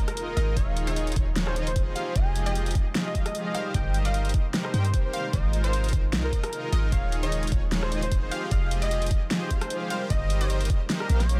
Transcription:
Already playing: C3 D#3 F3 G#3 D#4 F4 A#4 D#5, impact
0.08 A#4, cross-stick, closed hi-hat
0.17 closed hi-hat
0.28 A#4
0.37 G#1 G#3 D#4 F4 A#4 D#5, closed hi-hat
0.56 D#1 C#3 D#3 G#3 A#3 D#4 F4 G#4 C#5 F5, kick, closed hi-hat
0.77 closed hi-hat
0.87 D#3 D#4 F4 G#4 C#5 D#5, closed hi-hat
0.96 closed hi-hat
1.07 closed hi-hat
1.12 closed hi-hat
1.16 D#1 D#3 D#4 F4 G#4 C#5, kick, closed hi-hat
1.36 snare, closed hi-hat
1.47 C5, cross-stick
1.56 D#3 D#4 F4 G#4 D#5, closed hi-hat
1.67 C5, closed hi-hat
1.76 kick, closed hi-hat
1.87 C5
1.95 C3 D#3 F3 D#4 F4 G4 G#4 F5, closed hi-hat
2.15 F1 F3 F4 G4 G#4 D#5 G#5, kick, closed hi-hat
2.36 closed hi-hat
2.46 F3 F4 G4 G#4 D#5 G5, closed hi-hat
2.55 closed hi-hat
2.66 closed hi-hat
2.71 closed hi-hat
2.75 F3 F4 G4 G#4 D#5, kick, closed hi-hat
2.95 snare, closed hi-hat
3.06 D#5
3.15 F3 F4 G4 G#4 F5, kick, closed hi-hat
3.26 D#5, cross-stick, closed hi-hat
3.35 closed hi-hat
3.46 D#5
3.55 D#3 G3 A#3 D#4 G4 A#4 C5 F5, closed hi-hat
3.74 G1 G3 G4 A#4 C5 D#5 G5, kick, closed hi-hat
3.94 closed hi-hat
4.05 G3 G4 A#4 C5 D#5 F5, closed hi-hat
4.14 closed hi-hat
4.25 closed hi-hat
4.29 closed hi-hat
4.34 G3 G4 A#4 C5 D#5, kick, closed hi-hat
4.54 snare, closed hi-hat
4.65 C5, cross-stick
4.74 G2 G3 G4 A#4 C5 G5, closed hi-hat
4.84 C5, closed hi-hat
4.94 kick, closed hi-hat
5.05 C5
5.13 G3 G4 A#4 C5 F5, closed hi-hat
5.33 G#1 D#3 F3 G#3 D#4 F4 A#4 C5 D#5, kick, closed hi-hat
5.53 closed hi-hat
5.64 G#3 D#4 F4 A#4 C5, closed hi-hat
5.73 closed hi-hat
5.84 closed hi-hat
5.89 closed hi-hat
5.93 G#3 D#4 F4 A#4 C5, kick, closed hi-hat
6.13 C2, snare, closed hi-hat
6.24 A#4
6.33 G#3 D#4 F4 A#4 D#5, kick, closed hi-hat
6.44 A#4, cross-stick, closed hi-hat
6.53 closed hi-hat
6.64 A#4
6.72 G#1 G#3 D#4 F4 A#4 D#5, closed hi-hat
6.92 D#1 C#3 D#3 F3 A#3 D#4 F4 G#4 C#5 F5, kick, closed hi-hat
7.12 closed hi-hat
7.23 D#3 D#4 F4 G#4 C#5 D#5, closed hi-hat
7.32 closed hi-hat
7.43 closed hi-hat
7.47 closed hi-hat
7.52 D#1 D#3 D#4 F4 G#4 C#5, kick, closed hi-hat
7.72 snare, closed hi-hat
7.83 C5, cross-stick
7.92 D#3 D#4 F4 G#4 D#5, closed hi-hat
8.02 C5, closed hi-hat
8.12 kick, closed hi-hat
8.22 C5
8.31 C3 D#3 F3 F4 G4 G#4 F5, closed hi-hat
8.51 F1 F3 F4 G4 G#4 D#5 F5, kick, closed hi-hat
8.71 closed hi-hat
8.82 F3 F4 G4 G#4 D#5, closed hi-hat
8.91 closed hi-hat
9.02 closed hi-hat
9.06 closed hi-hat
9.11 F3 F4 G4 G#4 D#5, kick, closed hi-hat
9.31 snare, closed hi-hat
9.42 C5
9.51 F3 F4 G4 G#4 F5, kick, closed hi-hat
9.61 C5, cross-stick, closed hi-hat
9.70 closed hi-hat
9.81 C5
9.90 D#3 G3 A#3 G4 A#4 C5 F5, closed hi-hat
10.10 G1 G3 G4 A#4 C5 D#5, kick, closed hi-hat
10.30 closed hi-hat
10.41 G3 G4 A#4 C5 D#5, closed hi-hat
10.50 closed hi-hat
10.61 closed hi-hat
10.65 closed hi-hat
10.70 G3 G4 A#4 C5 D#5, kick, closed hi-hat
10.90 snare, closed hi-hat
11.00 A#4, cross-stick
11.09 A#1 G3 G4 A#4 C5 F5, closed hi-hat
11.20 C#5, snare, closed hi-hat
11.29 closed hi-hat

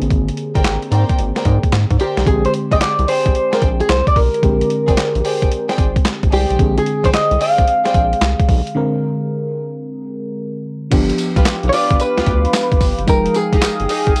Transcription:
Already playing: D3 A#3 C4 G#4
0.02 A1, closed hi-hat
0.10 G#1, kick, closed hi-hat
0.28 closed hi-hat
0.37 closed hi-hat
0.55 G1 A#4 C5 D5 G5, kick, closed hi-hat
0.64 G#1, snare, clap, closed hi-hat
0.82 closed hi-hat
0.91 G#2 A#4 C5 D5 G5, closed hi-hat
1.09 kick, closed hi-hat
1.19 G#1, closed hi-hat
1.36 A#4 C5 D5 G5, snare, closed hi-hat
1.45 G#2, kick, closed hi-hat
1.63 kick, closed hi-hat
1.72 G#2, snare, clap, closed hi-hat
1.90 G#2, kick, closed hi-hat
1.99 G4 A#4 C5 D5 G5, closed hi-hat
2.17 B1, snare, closed hi-hat
2.26 A#1 D3 G#3 C4 G4 G#4, kick, closed hi-hat
2.45 C5, closed hi-hat
2.54 closed hi-hat
2.71 A#1 G#4 C5 D5 D#5 G5, kick, closed hi-hat
2.81 D5, snare, clap, closed hi-hat
2.99 C2, closed hi-hat
3.07 G#4 C5 D5 G5, open hi-hat
3.26 A#1, kick, closed hi-hat
3.35 closed hi-hat
3.52 G#4 A#4 C5 D5 G5, snare, closed hi-hat
3.62 A#1, kick, closed hi-hat
3.80 G#4, closed hi-hat
3.89 C2 C5, snare, clap, closed hi-hat
4.07 D5, kick, closed hi-hat
4.16 B1 A#4, kick, open hi-hat
4.34 closed hi-hat
4.42 A#1 D3 G#3 C4 G4, kick, closed hi-hat
4.61 closed hi-hat
4.70 closed hi-hat
4.88 G#1 G#4 C5 D5 G5, kick, closed hi-hat
4.97 snare, clap, closed hi-hat
5.15 A#1, closed hi-hat
5.24 G#4 C5 D5 G5, open hi-hat
5.42 G1, kick, closed hi-hat
5.52 closed hi-hat
5.69 G#4 C5 D5 G5, snare, closed hi-hat
5.78 G#1, kick, closed hi-hat
5.96 kick, closed hi-hat
6.05 snare, clap, closed hi-hat
6.23 A#1, kick, closed hi-hat
6.32 C2 G4 G#4 C5 D5 G5, open hi-hat
6.50 B1, closed hi-hat
6.58 A#1 D3 G#3 C4 G#4, kick, closed hi-hat
6.78 G#4, closed hi-hat
6.86 closed hi-hat
7.04 A#1 G#4 C5 D5 G5, kick, closed hi-hat
7.13 D#5, snare, clap, closed hi-hat
7.31 C2, closed hi-hat
7.40 G#4 C5 D5 F5 G5, open hi-hat
7.58 A#1, kick, closed hi-hat
7.68 closed hi-hat
7.85 G#4 C5 D5 G5, snare, closed hi-hat
7.94 A#1, kick, closed hi-hat
8.13 closed hi-hat
8.21 C2, snare, clap, closed hi-hat
8.39 kick, closed hi-hat
8.49 B1, kick, open hi-hat
8.67 closed hi-hat
8.75 D3 G#3 C4 A#4
10.91 G1 F3 B3 D4 G4 B4 F5 G5 D6, kick, closed hi-hat, crash, tambourine
11.10 closed hi-hat
11.18 closed hi-hat, tambourine
11.36 B1 F4 G4 B4, kick, closed hi-hat
11.45 B1, snare, clap, closed hi-hat, tambourine
11.63 B1, closed hi-hat
11.69 F4 G4 B4 C#5, open hi-hat, tambourine
11.74 D5
11.90 G1, kick, closed hi-hat
12.00 B4, closed hi-hat, tambourine
12.17 D2 F4 G4 B4, snare, closed hi-hat
12.26 D2, kick, closed hi-hat
12.45 closed hi-hat
12.53 snare, clap, closed hi-hat, tambourine
12.72 G1, kick, closed hi-hat
12.81 G1, kick, open hi-hat, tambourine
12.99 F#1, closed hi-hat
13.06 F1 F3 G#3 D#4 G#4 A#4 F5 G5 D#6, kick, closed hi-hat, tambourine
13.26 closed hi-hat
13.34 G#4, closed hi-hat, tambourine
13.52 F1 D#4 G4 G#4, kick, closed hi-hat
13.61 G1, snare, clap, closed hi-hat, tambourine
13.80 G1, closed hi-hat
13.89 D#4 G4 G#4, open hi-hat, tambourine
14.07 G#1, kick, closed hi-hat
14.16 closed hi-hat, tambourine

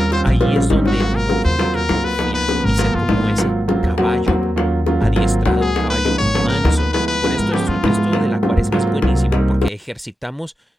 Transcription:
Already playing: D#2 A#4
0.11 G3 C4 C#4 F4 C5, cowbell
0.26 A#1, cowbell
0.40 G3 C4 C#4 F4, cowbell
0.56 high bongo
0.70 G#1 G3 C4 C#4 D#4, cowbell, low bongo
0.86 F#4, low bongo
1.00 F#3 A#3 C4 F4, high bongo
1.16 A#4
1.30 F#3 A#3 C4 F4, high bongo
1.44 D#2 C5, high bongo
1.59 F#3 A#3 C4 F4, high bongo
1.74 A#4, high bongo
1.89 C#2 F#3 A#3 C4 F4, high bongo, low bongo
2.04 B4, high bongo
2.19 F3 A#3 B3 D#4, high bongo
2.34 B4
2.48 F3 A#3 B3 C#4, high bongo
2.64 G#1 A#4, high bongo
2.78 F3 A#3 B3 F4, high bongo
2.94 G1 F4
3.08 G#1 F3 A#3 B3 D#4, high bongo, low bongo
3.24 high bongo
3.38 F#3 A#3 C4 F4, high bongo
3.68 F#3 A#3 C4 F4, high bongo
3.83 D#2, high bongo
3.97 F#3 A#3 C4 F#4, high bongo
4.13 high bongo
4.26 D#2 F#3 A#3 C4 F#4, high bongo, low bongo
4.43 high bongo
4.56 F#3 A#3 C#4 F4, high bongo
4.86 F#3 A#3 C#4 F4, high bongo
5.01 G#1, high bongo
5.16 F#3 A#3 C4 F4, high bongo
5.46 C#2 F#3 A#3 C4 F#4, high bongo, low bongo
5.61 G#4, high bongo
5.75 F3 A#3 B3 D#4, high bongo
5.90 B4
6.05 F3 A#3 B3 D#4, high bongo
6.18 G#1 C#5, high bongo
6.34 F3 A#3 B3 C#4, high bongo
6.48 A#4, high bongo
6.63 D2 F3 A#3 B3 D#4, high bongo, low bongo
6.78 B4, high bongo
6.93 F3 G#3 B3 E4 B4, high bongo
7.08 B4
7.24 F3 G#3 B3 E4, high bongo
7.38 G#2 A#4, high bongo
7.52 F3 G#3 B3 C#4 G4, high bongo
7.68 G2 F4
7.83 G#2 F3 G#3 B3 E4, high bongo, low bongo
7.98 high bongo
8.12 F#3 A#3 C4 F4, high bongo
8.42 F#3 A#3 C4 F4, high bongo
8.57 G#2, high bongo
8.72 F#3 A#3 C4 F4, high bongo
8.87 high bongo
9.02 C2 F#3 A#3 C4 F4, high bongo, low bongo
9.17 high bongo
9.32 G3 A#3 C4 D#4, high bongo
9.62 G3 A#3 C4 F4, high bongo

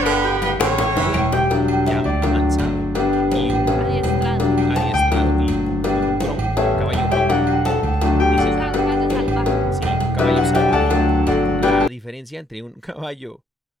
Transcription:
Already playing: G1 D4 D5 D6
0.02 D3 B3 B4, low agogo, claves
0.06 cowbell, high conga
0.24 G4 G5 G6, high conga, low agogo
0.42 B3 B4, cowbell, high conga, low agogo
0.59 A1 D3 C#4 C#5 C#6, high bongo, high conga, low agogo, claves
0.78 cowbell, high bongo, high conga, low agogo
0.96 F#1 E3 E4 E5 E6, low bongo, high conga
1.14 E1, cowbell, high conga, low agogo, claves
1.32 G4 G5 G6, cowbell, low bongo, high conga
1.50 F#3 G3 D4, cowbell, high conga, low agogo
1.68 high conga, low agogo
1.86 E5, cowbell, high conga
2.04 D2 D5, high conga, low agogo
2.22 F#3 A3 D4, cowbell, high conga, low conga, low agogo
2.41 high conga
2.59 G1, cowbell, high conga, low timbale, low agogo
2.95 G3 B3 D4, cowbell, high conga, low agogo
3.13 high conga, low agogo
3.31 cowbell, high conga, low agogo
3.49 A1, high conga, low agogo
3.67 G3 B3 C#4, cowbell, high conga, low agogo
3.85 F#1, high conga
4.03 E1, cowbell, high conga, low agogo
4.22 cowbell
4.39 F#3 G3 D4, cowbell, high conga, low agogo
4.58 high conga, low agogo
4.76 A5, cowbell, high conga
4.94 D2 G5, high conga, low agogo
5.11 F#3 A3 D4, cowbell, high conga, low conga, low agogo
5.30 high conga
5.48 G1, cowbell, high conga, low agogo
5.66 high conga
5.84 G3 B3 D4, cowbell, high conga, low agogo
6.02 high conga, low agogo
6.20 cowbell, high conga, low agogo
6.39 A1, high conga, low agogo
6.56 G3 B3 C#4 A4 C#5 E5 A5, cowbell, high conga, low agogo
6.75 F#1, high conga
6.93 E1, cowbell, high conga, low timbale, low agogo
7.11 G4 C#5 E5 G5, cowbell, high conga
7.29 F#3 G3 D4 F#4 F#5, cowbell, high conga, low agogo
7.47 high conga, low agogo
7.65 A4 A5, cowbell, high conga
7.83 D2, high conga, low agogo
8.01 F#3 A3 D4, cowbell, high conga, low conga, low agogo
8.19 G4 G5, high conga
8.37 G1 F#4 A4 D5 F#5, cowbell, high conga, low agogo
8.74 G3 B3 D4, cowbell, high conga, low agogo
8.92 high conga, low agogo
9.10 cowbell, high conga, low agogo
9.28 A1, high conga, low agogo
9.46 G3 B3 C#4, cowbell, high conga, low agogo
9.64 F#1, high conga
9.82 E1, cowbell, high conga, low timbale, low agogo
10.00 cowbell, high conga
10.18 F#3 G3 D4 E4 G4 B4 E5, cowbell, high conga, low agogo
10.36 F#4 F#5, high conga, low agogo
10.55 G4 D5 E5 G5, cowbell, high conga
10.68 G#5
10.72 D2 A4 D5 F#5 A5, high conga, low agogo
10.90 F#3 A3 D4, cowbell, high conga, low conga, low agogo
11.09 high conga, low conga
11.27 G1 F#4 A4 D5 F#5, cowbell, high conga, low timbale, low agogo
11.46 high conga
11.62 G3 B3 D4 G4 B4 D5 G5, cowbell, high conga, low agogo
11.81 A4 A5, high conga, low agogo

